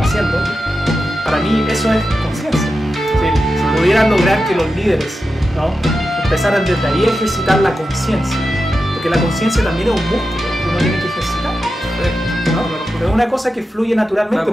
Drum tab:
RD |x-x-x-x-x-x-x-x-|x-x-x-x-x-x-x-x-|x-x-x-x-x-x-x-x-|x-x-x-x-x-x-x-x-|
SD |----o------oo---|----o-------o---|----o----o--o---|----o------oo---|
BD |o---------o----o|o---------o---o-|----------o---o-|----------o----o|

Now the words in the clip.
haciendo, Ujú. para mí eso es conciencia. Es Ah, decir, si ah. pudieran lograr que los líderes Mm. ¿no? empezaran desde ahí a ejercitar la conciencia, porque Mm. la conciencia también es un músculo que uno tiene que ejercitar. Perfecto, ¿no? la razón. No es una cosa que fluye naturalmente, Claro.